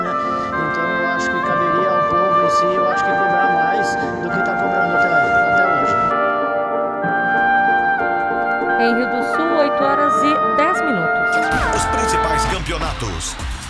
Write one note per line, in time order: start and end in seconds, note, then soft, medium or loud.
0.00 1.48 A1 medium
0.00 0.23 A3 soft
0.00 0.24 C4 soft
0.00 0.24 F4 medium
0.06 0.52 D5 medium
0.23 0.51 A3 soft
0.23 0.51 C4 soft
0.23 0.52 F4 soft
0.52 0.82 A3 soft
0.52 0.82 C4 soft
0.52 0.82 F4 soft
0.52 1.44 C5 medium
0.85 1.12 A3 soft
0.85 1.12 C4 soft
0.85 1.12 F4 medium
1.17 1.44 A3 soft
1.17 1.44 C4 soft
1.17 1.44 F4 soft
1.43 2.93 D5 loud
1.48 1.77 G1 medium
1.77 2.06 A#3 soft
1.77 2.06 D4 soft
1.77 2.06 F4 soft
2.09 2.39 A#3 soft
2.09 2.39 D4 medium
2.09 2.39 F4 medium
2.42 2.73 A#3 soft
2.42 2.73 D4 medium
2.42 2.73 F4 medium
2.77 3.06 A#3 soft
2.77 3.07 D4 soft
2.77 3.07 F4 medium
2.92 4.04 G5 loud
3.10 3.39 A#3 soft
3.10 3.39 D4 soft
3.10 3.39 F4 medium
3.43 3.70 A#3 soft
3.43 3.70 D4 soft
3.43 3.70 F4 medium
3.73 4.00 A#3 soft
3.73 4.00 D4 medium
3.73 4.01 F4 medium
4.03 4.29 A#3 medium
4.03 4.29 D4 soft
4.03 4.30 F4 medium
4.30 4.61 A#1 medium
4.30 5.66 F5 loud
4.64 4.90 A#3 soft
4.64 4.90 D4 medium
4.64 4.91 G4 medium
4.94 5.20 A#3 medium
4.94 5.20 D4 medium
4.94 5.20 G4 medium
5.24 5.50 A#3 medium
5.24 5.50 D4 medium
5.24 5.50 G4 medium
5.52 5.79 A#3 medium
5.52 5.79 D4 medium
5.52 5.79 G4 medium
5.65 6.10 E5 loud
5.81 6.09 A#3 medium
5.81 6.08 D4 medium
5.81 6.09 G4 medium
6.10 6.38 A#3 medium
6.10 6.39 D4 medium
6.10 6.39 G4 medium
6.10 6.55 D5 loud
6.42 6.69 A#3 medium
6.42 6.69 D4 medium
6.42 6.70 G4 medium
6.73 7.00 A#3 medium
6.73 7.01 D4 soft
6.73 7.01 G4 medium
7.03 7.34 A#1 medium
7.03 8.00 G5 loud
7.34 7.63 A#3 soft
7.34 7.63 D4 medium
7.34 7.63 F4 medium
7.67 7.96 A#3 medium
7.67 7.96 D4 soft
7.67 7.96 F4 medium
7.99 8.28 A#3 medium
7.99 8.28 D4 medium
7.99 8.28 F4 medium
7.99 8.68 F5 medium
8.30 8.58 A#3 medium
8.30 8.58 D4 soft
8.30 8.58 F4 medium
8.61 8.88 A#3 medium
8.61 8.88 D4 soft
8.61 8.88 F4 medium
8.69 8.89 G5 loud
8.87 9.17 A#3 soft
8.87 9.17 D4 soft
8.87 9.18 F4 medium
8.87 9.36 F5 loud
9.19 9.47 A#3 soft
9.19 9.48 D4 medium
9.19 9.48 F4 medium
9.34 9.84 D5 medium
9.50 9.78 A#3 soft
9.50 9.78 D4 soft
9.50 9.78 F4 medium
9.80 10.11 C2 medium
9.80 10.76 D#5 loud
10.12 10.40 A3 soft
10.12 10.40 D#4 medium
10.12 10.40 A4 medium
10.41 10.70 A3 soft
10.41 10.70 D#4 soft
10.41 10.70 A4 medium
10.73 11.01 A3 soft
10.73 11.01 D#4 medium
10.73 11.01 A4 medium
10.73 11.45 F5 loud
11.02 11.31 A3 soft
11.02 11.31 D#4 soft
11.02 11.32 A4 medium
11.33 11.62 A3 soft
11.33 11.62 D#4 soft
11.33 11.63 A4 medium
11.44 11.67 G5 medium
11.64 11.94 A3 soft
11.64 11.94 D#4 soft
11.64 11.94 A4 soft
11.64 12.53 A4 loud
11.96 12.25 A3 soft
11.96 12.26 D#4 soft
11.96 12.26 A4 medium
12.29 12.53 A3 soft
12.29 12.53 D#4 soft
12.29 12.53 A4 medium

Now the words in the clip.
né? Então, eu acho que caberia ao povo em si, eu acho que cobrar mais do que está cobrando até, até hoje. Em Rio do Sul, 8 horas e 10 minutos. Os principais campeonatos.